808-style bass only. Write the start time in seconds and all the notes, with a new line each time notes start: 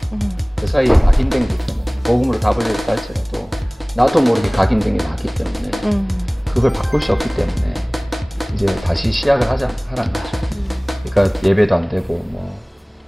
Already playing: G1
0.58 G1
1.31 C2
1.50 A#1
1.68 C2
2.60 G1
3.52 G1
4.44 G1
4.63 A#1
5.55 F1
6.47 F1
7.20 A#1
7.39 G#1
7.57 A#1
8.49 F1
9.41 F1
10.33 A#1
10.43 A#1
10.52 C2
11.44 G1